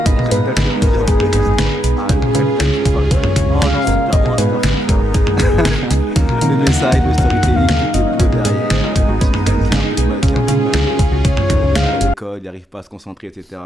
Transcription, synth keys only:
0.06 B3 D#4 G#4 B4
0.31 B3 D#4 G#4 B4
0.57 B3 D#4 G#4 B4
0.82 B3 D#4 G#4 B4
1.08 B3 D#4 G#4 B4
1.33 B3 D#4 G#4 B4
1.58 B3 D#4 G#4 B4
1.84 B3 D#4 G#4 B4
2.09 G#3 C#4 F4 G#4
2.35 G#3 C#4 F4 B4
2.60 G#3 C#4 F4 G#4
2.85 G#3 C#4 F4 G#4
3.11 G#3 C#4 F4 G#4
3.36 G#3 C#4 F4 G#4
3.62 G#3 C#4 F4 G#4
3.87 G#3 C#4 F4 A#4
4.12 G#3 B3 D#4 G#4
4.38 G#3 B3 D#4 G#4
4.63 G#3 B3 D#4 G#4
4.89 G#3 B3 D#4 G#4
5.14 G#3 B3 D#4 G#4
5.40 G#3 B3 D#4 G#4
5.65 G#3 B3 D#4 G#4
5.91 G#3 B3 D#4 G#4
6.16 F#3 A#3 D#4 F4
6.42 F#3 A#3 D#4 F4
6.67 F#3 A#3 D#4 F4
6.92 F#3 A#3 D#4 F4
7.18 F#3 A#3 D#4 F4
7.43 F#3 A#3 D#4 F4
7.69 F#3 A#3 D#4 G#4
7.94 F#3 A#3 D#4 F4
8.19 G#3 B3 D#4 G#4
8.45 G#3 B3 D#4 G#4
8.70 G#3 B3 D#4 G#4
8.95 G#3 B3 D#4 G#4
9.21 G#3 B3 D#4 B4
9.46 G#3 B3 D#4 A#4
9.72 G#3 B3 D#4 G#4
9.97 G#3 B3 D#4 G#4
10.22 G#3 C#4 F4 G#4
10.48 G#3 C#4 F4 G#4
10.74 G#3 C#4 F4 G#4
10.99 G#3 C#4 F4 G#4
11.25 G#3 C#4 F4 G#4
11.50 G#3 C#4 F4 G#4
11.75 G#3 C#4 F4 G#4
12.01 G#3 C#4 F4 G#4

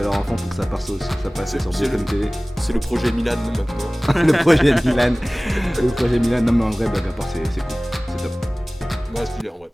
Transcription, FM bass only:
Already playing: F1
0.27 F2
0.62 F1
1.01 F1
1.35 F1
1.74 F1
2.22 F1
2.57 A#1
2.96 A#1
3.30 A#1
3.69 A#1
4.18 A#1
4.52 D#1
4.91 D#1
5.25 D#1
5.64 D#1
5.99 D#1
6.48 F1
6.86 F1
7.21 F1
7.59 F1
8.08 F2
8.43 F1
8.81 F1
9.16 F1

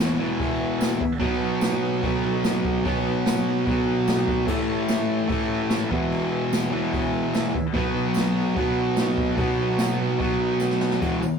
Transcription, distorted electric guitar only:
Already playing: E2 B2 E3
0.18 E2 B2 E3
1.19 B2 F#3
1.24 B3
2.02 B2 F#3
2.06 B3
2.83 B2 F#3
2.88 B3
3.65 B2 F#3
3.70 B3
4.46 A2 E3
4.51 A3
5.28 A2 E3
5.32 A3
5.90 E2 B2 E3
6.71 B2 E3
6.75 E2
7.74 B2 F#3 B3
8.55 B2 F#3
8.59 B3
9.37 B2 F#3
9.41 B3
10.18 B2 F#3 B3
11.01 E2 B2 E3
11.22 muted distorted electric guitar stroke

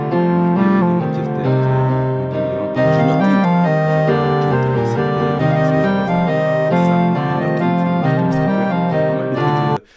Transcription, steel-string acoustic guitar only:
Already playing: D3 A3 D4 F4
0.11 F3 A3 C4 F4
0.56 F3 A3 C4 F4
0.99 F3 A3 C4 F4
1.44 C3 D#3 G3 C4 D#4
1.88 D#3 G3 C4 D#4
2.32 D#3 G3 C4 D#4
2.75 C3 D#3 G3 C4 D#4
3.19 D#3 G3 C4 D#4
3.42 D#3 G3 C4 D#4
3.63 D#3 G3 C4 D#4
3.86 D#3 G3 C4 D#4
4.07 G3 A#3 D4 G4
4.50 G3 A#3 D4 G4
4.74 G3 A#3 D4 G4
4.95 G3 A#3 D4 G4
5.18 G3 A#3 D4 G4
5.39 C3 D#3 G3 C4 D#4
5.82 D#3 G3 C4 D#4
6.06 D#3 G3 C4 D#4
6.27 D#3 G3 C4 D#4
6.70 F3 A3 C4 F4
7.15 F3 A3 C4 F4
7.59 F3 A3 C4 F4
8.03 C3 D#3 G3 C4 D#4
8.47 D#3 G3 C4 D#4
8.70 D#3 G3 C4 D#4
8.92 D#3 G3 C4 D#4
9.36 D2 A2 D3 A3 D4 F4

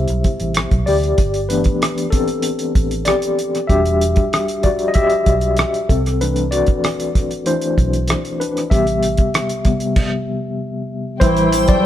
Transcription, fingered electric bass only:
0.10 B1
0.41 A1
0.72 B1
0.88 D2
1.18 G1
2.76 A1
3.70 E1
5.27 B1
5.90 C2
7.78 B1
8.72 A1
11.22 A1

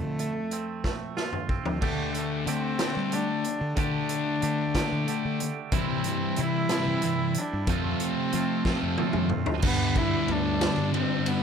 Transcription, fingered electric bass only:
0.02 D3
1.66 F3
1.82 D3
2.46 D3
2.97 G3
3.61 D3
3.77 D3
4.43 D3
4.92 D3
5.25 D3
5.72 C3
6.39 C3
6.87 E3
7.53 G2
7.67 F2
8.34 F3
8.82 F2
9.14 F2
9.63 G2
10.29 D2
10.77 G2

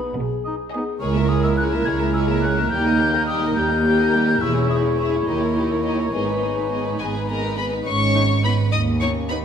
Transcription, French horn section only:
Already playing: B4
0.18 G#4
1.01 A#4
1.87 G#4
2.73 D#4
3.57 G4
4.41 G#4
5.28 A#4
6.14 B4
7.00 G#3 B4
7.29 A#3 A#4
7.57 B3 B4
7.86 C#4
8.44 B3
8.72 D#4
9.02 C#4
9.30 B3

